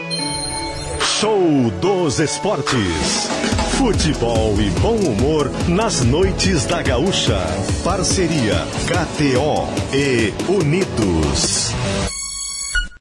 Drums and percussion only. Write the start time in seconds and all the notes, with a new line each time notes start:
1.02 clap
2.69 clap
3.52 kick, snare, closed hi-hat
3.73 closed hi-hat
3.94 kick, snare, closed hi-hat
4.14 closed hi-hat
4.35 kick, snare, closed hi-hat
4.56 closed hi-hat
4.77 kick, snare, closed hi-hat
4.98 closed hi-hat
5.01 closed hi-hat
5.05 closed hi-hat
5.19 kick, snare, closed hi-hat
5.39 closed hi-hat
5.60 kick, snare, closed hi-hat
5.81 closed hi-hat
6.02 kick, snare, closed hi-hat
6.23 closed hi-hat
6.44 kick, snare, closed hi-hat
6.65 closed hi-hat
6.68 closed hi-hat
6.72 closed hi-hat
6.85 kick, snare, closed hi-hat
7.06 closed hi-hat
7.27 kick, snare, closed hi-hat
7.48 closed hi-hat
7.69 kick, snare, closed hi-hat
7.90 closed hi-hat
8.10 kick, snare, closed hi-hat
8.31 closed hi-hat
8.35 closed hi-hat
8.38 closed hi-hat
8.52 kick, snare, closed hi-hat
8.73 closed hi-hat
8.94 kick, snare, closed hi-hat
9.15 closed hi-hat
9.35 kick, snare, closed hi-hat
9.56 closed hi-hat
9.77 kick, snare, closed hi-hat
9.98 closed hi-hat
10.01 closed hi-hat
10.05 closed hi-hat
10.19 kick, snare, closed hi-hat
10.39 snare, closed hi-hat
10.60 kick, snare, closed hi-hat
10.81 snare, closed hi-hat
11.02 kick, snare, closed hi-hat
11.23 snare, closed hi-hat
11.44 snare, closed hi-hat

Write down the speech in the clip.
Show dos Esportes. Futebol e bom humor nas noites da Gaúcha. Parceria KTO e Unidos.